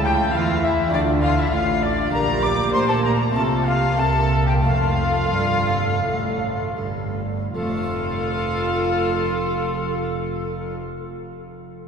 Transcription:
0.00 0.33 C#2 loud
0.00 0.30 C#3 medium
0.00 0.33 C#3 loud
0.00 0.87 A3 medium
0.00 0.88 E4 medium
0.00 0.91 E4 loud
0.04 0.13 G4 medium
0.04 0.33 G5 loud
0.04 0.11 G5 loud
0.33 0.92 E2 loud
0.33 0.92 E3 loud
0.33 0.89 E3 medium
0.33 0.63 F4 loud
0.33 0.63 F5 loud
0.33 0.66 F5 loud
0.63 0.92 E4 loud
0.63 0.72 E5 loud
0.63 0.93 E5 loud
0.88 2.06 A3 medium
0.88 2.07 D4 medium
0.88 2.07 F4 medium
0.93 1.51 D2 medium
0.93 1.48 D3 medium
0.93 1.51 D3 medium
0.93 1.23 D4 loud
0.93 1.51 F4 medium
0.93 1.01 D5 loud
0.93 1.01 D5 medium
1.22 1.38 F4 loud
1.22 1.37 F5 loud
1.22 1.40 F5 loud
1.38 1.53 E4 loud
1.38 1.53 E5 loud
1.38 1.55 E5 medium
1.52 2.11 A1 loud
1.52 2.08 A2 medium
1.52 2.11 A2 medium
1.52 2.11 F4 medium
1.52 1.82 F4 medium
1.52 1.82 F5 loud
1.52 1.84 F5 medium
1.81 2.12 D4 medium
1.81 2.12 D5 loud
1.81 2.13 D5 loud
2.08 2.69 A#1 medium
2.08 2.69 A#2 medium
2.08 2.69 A#2 loud
2.08 3.29 D4 medium
2.08 3.30 G4 medium
2.08 3.31 G4 loud
2.08 2.42 A#4 loud
2.13 2.44 A#5 loud
2.13 2.42 A#5 loud
2.42 2.73 D5 loud
2.42 2.73 D6 loud
2.42 2.72 D6 loud
2.72 3.35 A#2 medium
2.72 3.35 A#3 medium
2.72 3.31 A#3 medium
2.72 2.88 C5 loud
2.72 2.79 C6 loud
2.72 2.88 C6 loud
2.88 3.04 A4 loud
2.88 2.95 A5 loud
2.88 3.04 A5 medium
3.03 3.11 A#4 loud
3.03 3.34 A#5 loud
3.03 3.11 A#5 medium
3.30 3.94 A3 medium
3.30 3.95 C4 medium
3.30 3.96 F4 medium
3.30 3.65 A4 medium
3.30 3.66 A5 loud
3.34 3.97 C2 medium
3.34 3.97 C3 medium
3.34 3.95 C3 medium
3.34 3.98 F4 medium
3.34 3.42 A5 loud
3.65 3.98 F4 medium
3.65 3.98 F5 loud
3.65 4.01 F5 loud
3.94 4.60 A#3 medium
3.94 4.60 C4 medium
3.94 4.62 E4 medium
3.94 4.64 A#4 medium
3.98 4.63 C2 medium
3.98 4.63 C3 medium
3.98 4.61 C3 medium
3.98 4.48 A4 loud
3.98 4.48 A5 loud
4.48 4.65 G4 medium
4.48 4.54 G5 medium
4.48 4.65 G5 medium
4.60 5.29 A3 medium
4.60 5.29 C4 medium
4.60 7.49 F4 medium
4.64 5.33 F1 medium
4.64 5.33 F2 medium
4.64 5.29 F2 medium
4.64 6.77 F4 loud
4.64 7.24 A4 medium
4.64 6.73 F5 loud
5.33 6.02 G1 medium
5.33 6.02 G2 medium
5.33 6.00 G2 medium
6.03 6.75 A1 medium
6.03 6.75 A2 medium
6.03 6.73 A2 medium
6.76 7.52 G1 medium
6.76 7.52 G2 medium
6.76 7.50 G2 medium
7.54 10.75 F1 medium
7.54 10.75 F2 medium
7.54 10.76 F3 medium
7.54 10.75 F4 medium
7.54 10.76 F4 medium
7.54 10.76 A4 medium
7.54 10.76 F5 loud
7.61 10.83 A3 medium
7.69 10.90 C4 medium
7.76 10.97 F4 medium
7.82 11.04 C5 medium

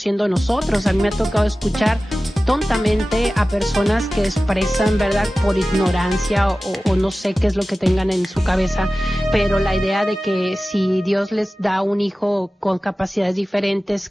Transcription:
0.36 0.40 C4 loud
0.36 kick loud
0.36 closed hi-hat medium
0.36 shaker medium
0.49 shaker soft
0.61 0.79 D#1 loud
0.61 0.67 D#4 medium
0.61 closed hi-hat medium
0.61 open hi-hat loud
0.75 finger snap medium
0.75 closed hi-hat medium
0.75 closed hi-hat soft
0.75 shaker medium
0.86 1.04 D#1 medium
0.86 kick loud
0.86 snare loud
0.86 closed hi-hat medium
0.86 shaker medium
0.99 1.07 F4 loud
0.99 closed hi-hat soft
0.99 shaker soft
1.11 1.29 D#1 medium
1.11 1.17 G#4 medium
1.11 closed hi-hat medium
1.11 open hi-hat medium
1.25 1.27 F4 medium
1.25 snare soft
1.25 closed hi-hat medium
1.25 shaker medium
1.36 1.40 D#4 loud
1.36 kick loud
1.36 closed hi-hat medium
1.36 shaker medium
1.49 closed hi-hat soft
1.49 shaker soft
1.61 1.79 D#1 medium
1.61 closed hi-hat medium
1.61 open hi-hat loud
1.74 1.82 C4 loud
1.74 snare medium
1.74 closed hi-hat medium
1.74 shaker medium
1.86 kick loud
1.86 snare loud
1.86 closed hi-hat medium
1.86 shaker medium
1.99 shaker soft
2.11 2.29 D#1 medium
2.11 2.17 D#4 medium
2.11 closed hi-hat medium
2.11 open hi-hat loud
2.25 snare medium
2.25 closed hi-hat medium
2.25 shaker medium
2.36 2.42 G4 medium
2.36 kick loud
2.36 closed hi-hat medium
2.36 shaker medium
2.49 2.54 A#4 medium
2.49 snare soft
2.49 closed hi-hat soft
2.49 shaker soft
2.61 2.79 D#1 loud
2.61 2.67 G4 medium
2.61 closed hi-hat medium
2.61 open hi-hat loud
2.74 2.82 F4 loud
2.74 finger snap medium
2.74 closed hi-hat medium
2.74 shaker medium
2.86 3.04 D#1 medium
2.86 kick loud
2.86 snare loud
2.86 closed hi-hat medium
2.86 shaker medium
3.00 3.04 D4 loud
3.00 closed hi-hat soft
3.00 shaker soft
3.11 3.29 D#1 medium
3.11 3.17 F4 medium
3.11 closed hi-hat medium
3.11 open hi-hat loud
3.25 3.32 G4 medium
3.25 snare medium
3.25 closed hi-hat medium
3.25 shaker medium
3.36 kick loud
3.36 closed hi-hat medium
3.36 shaker medium
3.50 closed hi-hat soft
3.50 shaker soft
3.61 3.79 D#1 medium
3.61 3.67 A#4 medium
3.61 closed hi-hat medium
3.61 open hi-hat loud
3.74 3.82 G4 loud
3.74 closed hi-hat medium
3.74 shaker medium
3.86 3.90 F4 medium
3.86 kick loud
3.86 snare loud
3.86 closed hi-hat medium
3.86 shaker medium
4.00 4.04 D4 loud
4.00 closed hi-hat soft
4.00 shaker soft
4.11 4.29 D#1 medium
4.11 4.17 F4 medium
4.11 snare medium
4.11 open hi-hat medium
4.24 finger snap medium
4.24 closed hi-hat medium
4.24 shaker medium
4.36 4.40 D#4 loud
4.36 kick loud
4.36 closed hi-hat medium
4.36 shaker medium
4.50 shaker soft
4.61 4.79 D#1 loud
4.61 4.67 G4 medium
4.61 5.08 C5 loud
4.61 closed hi-hat medium
4.61 open hi-hat loud
4.74 finger snap medium
4.74 closed hi-hat soft
4.74 shaker medium
4.86 5.04 D#1 medium
4.86 kick loud
4.86 snare loud
4.86 closed hi-hat medium
4.86 shaker medium
4.99 5.07 A#4 loud
4.99 closed hi-hat soft
4.99 shaker soft
5.11 5.29 D#1 medium
5.11 5.17 D#5 medium
5.11 closed hi-hat medium
5.11 open hi-hat loud
5.24 5.27 A#4 medium
5.24 snare soft
5.24 closed hi-hat medium
5.24 shaker medium
5.36 5.40 G4 loud
5.36 5.62 A#4 loud
5.36 kick loud
5.36 closed hi-hat medium
5.36 shaker medium
5.49 closed hi-hat soft
5.49 shaker soft
5.61 5.79 D#1 medium
5.61 5.87 G#4 loud
5.61 closed hi-hat medium
5.61 open hi-hat loud
5.74 5.82 D#4 loud
5.74 snare medium
5.74 closed hi-hat soft
5.74 shaker medium
5.86 6.22 C5 loud
5.86 kick loud
5.86 snare loud
5.86 closed hi-hat medium
5.86 shaker medium
6.00 shaker soft
6.11 6.29 D#1 loud
6.11 6.17 G4 medium
6.11 closed hi-hat medium
6.11 open hi-hat loud
6.24 snare medium
6.24 closed hi-hat medium
6.24 shaker medium
6.36 kick loud
6.36 closed hi-hat medium
6.50 snare soft
6.50 closed hi-hat soft
6.61 closed hi-hat medium
6.61 open hi-hat loud
6.75 finger snap medium
6.75 closed hi-hat medium
6.86 kick loud
6.86 snare loud
6.86 closed hi-hat medium
7.00 closed hi-hat soft
7.11 closed hi-hat medium
7.11 open hi-hat loud
7.25 snare medium
7.25 closed hi-hat soft
7.36 kick loud
7.36 closed hi-hat medium
7.50 closed hi-hat soft
7.61 closed hi-hat medium
7.61 open hi-hat loud
7.75 closed hi-hat medium
7.86 kick loud
7.86 snare loud
7.86 closed hi-hat medium
8.00 closed hi-hat soft
8.11 snare medium
8.11 open hi-hat loud
8.11 open hi-hat medium
8.25 finger snap medium
8.25 closed hi-hat medium
8.36 9.82 D#1 medium
8.36 8.60 D#4 medium
8.36 11.71 D#5 loud
8.36 kick loud
8.36 crash medium

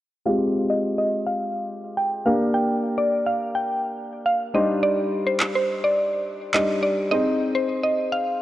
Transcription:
0.26 2.22 G#3 medium
0.26 2.22 C4 medium
0.26 2.22 F4 medium
0.26 2.22 G4 medium
0.26 0.36 F5 loud
0.70 0.79 D#5 medium
0.98 1.07 D#5 medium
1.26 1.66 F5 medium
1.97 2.07 G5 medium
2.26 4.50 A#3 medium
2.26 4.50 D4 medium
2.26 4.51 G4 medium
2.26 4.51 A#4 medium
2.26 2.36 F5 medium
2.54 2.65 G5 loud
2.98 3.07 D5 medium
3.27 3.36 F5 medium
3.55 3.95 G5 medium
4.26 4.36 F5 medium
4.54 6.50 G3 medium
4.54 6.50 D4 medium
4.54 6.50 D#4 medium
4.54 6.50 G4 medium
4.54 6.51 C5 medium
4.54 4.65 D#5 medium
4.83 4.93 D5 loud
5.27 5.36 C5 medium
5.40 clap loud
5.55 5.64 C5 medium
5.84 6.23 D5 medium
6.54 7.11 G3 soft
6.54 7.11 D4 soft
6.54 7.10 D#4 soft
6.54 7.12 G4 soft
6.54 7.11 C5 medium
6.54 6.65 D#5 medium
6.54 clap loud
6.83 6.93 D5 medium
7.11 8.41 C4 medium
7.11 8.41 D#4 medium
7.11 8.41 G#4 medium
7.11 8.41 C5 medium
7.11 7.22 D#5 loud
7.55 7.64 C5 medium
7.83 7.93 D#5 medium
8.12 8.41 F5 medium

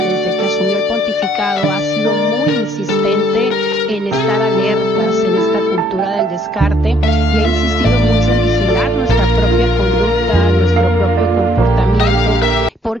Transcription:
0.00 1.58 D3 medium
0.00 1.17 A3 soft
0.00 1.59 F#4 soft
0.00 0.39 D5 medium
0.39 1.59 A4 soft
0.39 1.18 D5 medium
1.23 1.57 F#5 medium
1.56 1.63 E5 medium
1.63 2.45 D3 medium
1.63 2.49 D5 medium
2.05 3.66 A#3 soft
2.46 4.08 D3 soft
2.46 2.59 A#4 medium
2.89 4.09 G3 soft
2.89 3.46 A4 medium
3.51 3.71 A#4 medium
3.72 3.83 A#4 medium
4.11 6.56 C3 medium
4.11 5.74 A4 medium
4.54 6.15 G3 soft
4.95 6.57 A3 soft
5.37 6.57 E4 soft
5.78 5.97 A5 soft
5.99 6.18 G5 soft
6.19 6.57 E5 medium
6.60 7.81 D2 medium
6.60 9.05 D3 soft
6.60 9.07 D3 medium
6.60 9.07 A3 medium
6.60 11.54 F4 medium
7.03 7.85 A3 soft
7.03 7.45 F5 medium
7.44 8.26 F4 soft
7.44 7.85 E5 medium
7.85 9.05 A1 medium
7.85 9.06 A3 soft
7.85 8.67 D5 medium
8.27 9.07 F4 soft
8.69 9.08 A4 soft
8.69 8.80 D5 medium
9.09 10.29 A#1 medium
9.09 12.69 D3 medium
9.09 12.69 A#3 medium
9.09 9.92 A#3 medium
9.09 11.13 A#4 medium
9.51 10.33 F4 soft
9.93 10.75 A#3 soft
10.33 11.54 F2 medium
10.33 11.16 F4 soft
10.76 11.56 A#3 soft
10.76 11.14 F5 medium
11.17 11.57 F4 soft
11.17 11.55 D5 medium
11.57 12.69 A#1 medium
11.57 12.69 A#3 medium
11.57 12.69 G4 medium
12.00 12.69 G4 soft
12.00 12.38 F5 medium
12.41 12.69 A#4 medium
12.41 12.69 E5 medium

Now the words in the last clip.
desde que asumió el pontificado, ha sido muy insistente en estar alertas en esta cultura del descarte y ha insistido mucho en vigilar nuestra propia conducta, nuestro propio comportamiento. ¿Por